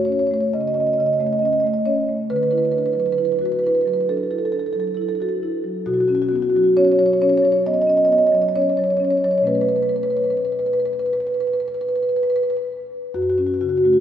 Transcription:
Already playing: F#2 A3
0.05 C#4 C#5
0.12 C#5
0.19 C#5
0.27 C#5
0.31 A3 C#5
0.40 C#5
0.53 C#3 D#5
0.60 D#5
0.68 D#5
0.74 C#4 D#5
0.80 D#5
0.87 D#5
0.93 D#5
0.98 C#3 D#5
1.06 D#5
1.13 D#5
1.20 A3 D#5
1.26 D#5
1.33 D#5
1.39 C#4 D#5
1.45 D#5
1.53 D#5
1.60 D#5
1.64 A3 D#5
1.74 D#5
1.86 C#4 C#5
2.09 A3
2.30 D3 B4
2.36 B4
2.43 B4
2.51 E4 B4
2.58 B4
2.65 B4
2.72 D4 B4
2.78 B4
2.86 B4
2.93 F#3 B4
3.00 B4
3.06 B4
3.12 B4
3.18 E4 B4
3.25 B4
3.32 B4
3.39 F#4 B4
3.45 B4
3.52 B4
3.59 B4
3.64 E4 B4
3.75 B4
3.81 B4
3.85 F#3 B4
3.93 B4
4.01 B4
4.09 D4 A4
4.17 A4
4.23 A4
4.31 E4 A4
4.38 A4
4.45 A4
4.52 D4 A4
4.59 A4
4.66 A4
4.73 F#3 A4
4.80 A4
4.87 A4
4.94 E4 A4
5.02 A4
5.09 A4
5.15 A4
5.20 F#4 A4
5.29 A4
5.43 E4
5.64 F#3
5.86 B2 F#4
5.94 F#4
6.00 F#4
6.08 C#4 F#4
6.15 F#4
6.22 F#4
6.28 B3 F#4
6.36 F#4
6.42 F#4
6.50 F#4
6.55 F#3 F#4
6.64 F#4
6.77 C#4 C#5
6.85 C#5
6.92 C#5
6.99 F#3 C#5
7.06 C#5
7.13 C#5
7.22 C#4 C#5
7.29 C#5
7.37 C#5
7.42 F#3 C#5
7.52 C#5
7.66 B3 D#5
7.74 D#5
7.82 D#5
7.87 C#4 D#5
7.97 D#5
8.05 B3 D#5
8.12 D#5
8.18 D#5
8.27 D#5
8.32 F#3 D#5
8.42 D#5
8.49 D#5
8.55 C#4 C#5
8.62 C#5
8.69 C#5
8.77 F#3 C#5
8.84 C#5
8.90 C#5
8.97 C#4 C#5
9.05 C#5
9.11 C#5
9.17 C#5
9.24 F#3 C#5
9.31 C#5
9.38 B2 C#5
9.43 A3 C#4 B4
9.55 B4
9.61 B4
9.69 B4
9.76 B4
9.82 B4
9.89 B4
9.96 B4
10.03 B4
10.10 B4
10.17 B4
10.24 B4
10.30 B4
10.37 B4
10.45 B4
10.52 B4
10.59 B4
10.66 B4
10.73 B4
10.80 B4
10.85 B4
10.93 B4
10.99 B4
11.06 B4
11.13 B4
11.20 B4
11.27 B4
11.34 B4
11.40 B4
11.47 B4
11.53 B4
11.60 B4
11.68 B4
11.74 B4
11.81 B4
11.88 B4
11.96 B4
12.03 B4
12.09 B4
12.16 B4
12.23 B4
12.30 B4
12.36 B4
12.43 B4
12.50 B4
12.57 B4
13.14 F#2 F#4
13.22 F#4
13.30 F#4
13.38 C#4 F#4
13.47 F#4
13.54 F#4
13.61 C#3 F#4
13.69 F#4
13.77 F#4
13.84 A3 F#4
13.93 F#4

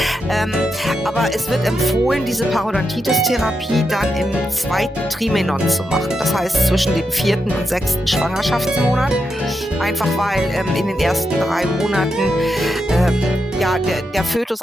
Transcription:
0.20 F#1 C#3 E3 F#3 A3 C#4 E4 F#4 A4
0.52 C#3 E3 F#3 A3 C#4 E4 F#4 A4 E5
0.73 D5
0.84 C#2 C#3 E3 F#3 A3 C#4 E4 F#4 A4 C#5
1.15 C#3 E3 F#3 A3 C#4 E4 F#4 A4
1.38 A4
1.47 B1 B2 F#3 A3 D4 F#4 G#4 B4
1.70 F#4
1.79 B2 F#3 A3 D4 F#4 B4
2.10 F#1 B2 F#3 A3 D4 F#4 B4
2.42 B2 F#3 A3 D4 F#4 B4
2.73 G#1 D#3 F#3 C4 D#4 G#4
3.05 D#3 F#3 C4 D#4 G#4 F#5
3.26 F5
3.36 D#2 D#3 F#3 C4 D#4 G#4 D#5
3.68 D#3 F#3 C4 D#4 G#4
3.89 C5
4.00 C#2 C#3 G#3 C#4 F4 G#4 C#5
4.21 B4
4.32 C#3 G#3 C#4 F4 G#4
4.63 G#1 C#3 G#3 C#4 F4 G#4
4.95 C#3 G#3 C#4 F4 G#4
5.26 F#2 C#3 E3 F#3 A3 C#4 E4 F#4 A4
5.58 C#3 E3 F#3 A3 C#4 E4 F#4 A4 E5
5.90 C#2 C#3 E3 F#3 A3 C#4 E4 F#4 A4 F#5
6.10 E5
6.22 C#3 E3 F#3 A3 C#4 E4 F#4 A4
6.54 B1 B2 F#3 A3 D4 F#4 B4 C#5
6.85 C#2 B2 F#3 A3 D4 F#4 B4
7.17 B1 B2 F#3 A3 D4 F#4 B4
7.49 A1 B2 F#3 A3 D4 F#4 B4
7.81 G#1 D3 F#3 B3 F#4 G#4
8.12 G#1 D3 F#3 B3 F#4 G#4
8.16 E5
8.36 D5
8.44 A1 D3 F#3 B3 F#4 G#4
8.67 C#5
8.76 B1 D3 F#3 B3 F#4 G#4
9.06 C#2 C#3 G#3 B3 F4 G#4
9.11 B4
9.30 A4
9.39 C#3 G#3 B3 F4 G#4
9.61 G#4
9.70 E2 E3 B3 D4 G#4 B4
10.03 E3 B3 D4 G#4 B4
10.34 A1 C#3 E3 G#3 A3 C#4 E4 G#4 A4 C#5
10.56 B4
10.67 C#3 E3 G#3 A3 C#4 E4 G#4 A4
10.98 E2 C#3 E3 G#3 A3 C#4 E4 G#4 A4
11.18 F#4
11.30 C#3 E3 G#3 A3 C#4 E4 G#4 A4
11.62 D2 D3 F3 A3 E4 F4 A4
11.80 G#4
11.93 D3 F3 A3 E4 A4
12.11 B4
12.24 A1 D3 F3 A3 E4 A4
12.57 D3 F3 A3 E4 G#4 A4
12.75 G#4
12.88 B1 B2 F#3 A3 D4 F#4 A4 B4
13.08 G#4
13.21 B2 F#3 A3 D4 F#4 B4
13.52 F#1 B2 F#3 A3 D4 F#4 B4
13.84 B2 F#3 A3 D4 F#4 B4
14.17 E2 E3 G#3 B3 E4 G#4

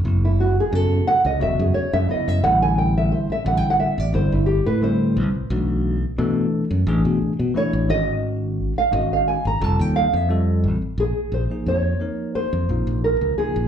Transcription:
0.04 F#1 C#3 F#3 B3 E4
0.25 E4
0.40 F#4
0.60 G#4
0.72 F#2 C#3 F#3 B3 F#4 A4
1.07 F#5
1.25 C#2 D#5
1.39 E1 C#3 F#3 B3 F#4 E5
1.59 F#2 G#4
1.74 C#5, muted fingered electric bass stroke
1.93 F#2 E5
2.08 C#3 F#3 B3 E4 D#5, muted fingered electric bass stroke
2.28 F#2 E5
2.43 A1 D3 G3 C4 E4 F#5
2.62 G#5
2.78 G5
2.98 E5
3.12 C5
3.30 E5, muted fingered electric bass stroke
3.44 A1 D3 G3 C4 E4 F#5
3.57 G5
3.70 F#5
3.80 E5, muted fingered electric bass stroke
3.98 A1 D5
4.12 G1 D3 G3 C4 E4 C5
4.32 G1 E4
4.46 G4
4.66 A2 B4
4.81 D3 G3 C4 E4 C5
5.17 C2
5.34 muted fingered electric bass stroke
5.50 B1 E3 A3 D4 F#4
6.18 B2 E3 A3 D4 A4
6.71 F#2
6.87 A1 E3 A3 D4 G#4
7.05 B2
7.22 muted fingered electric bass stroke
7.39 B2
7.54 E3 A3 D4 E4 C#5, muted fingered electric bass stroke
7.73 A1
7.89 G#1 D#3 G#3 C#4 F#4 D#5
8.76 F5, muted fingered electric bass stroke
8.91 G#1 D#3 G#3 C#4 F#4 D#5
9.13 F5
9.27 G#5, muted fingered electric bass stroke
9.45 G#1 A#5
9.60 F1 G3 C4 F4 A4 A5
9.79 D#2 G5
9.96 F5
10.13 F2 E5
10.29 G3 C4 F4 A4 D#5
10.64 A1
10.82 muted fingered electric bass stroke
10.98 A#1 G#4
11.32 A#1 C5
11.50 F3 A#3 D#4 G#4
11.66 F2 C#5
12.00 F3 A#3 D#4 A#4
12.35 C5, muted fingered electric bass stroke
12.53 F2
12.69 A#1 F3 A#3 D#4 F4
12.87 A#1
13.04 A#4
13.21 C#2
13.38 F3 A#3 D#4 F4 G#4, muted fingered electric bass stroke
13.56 A#1

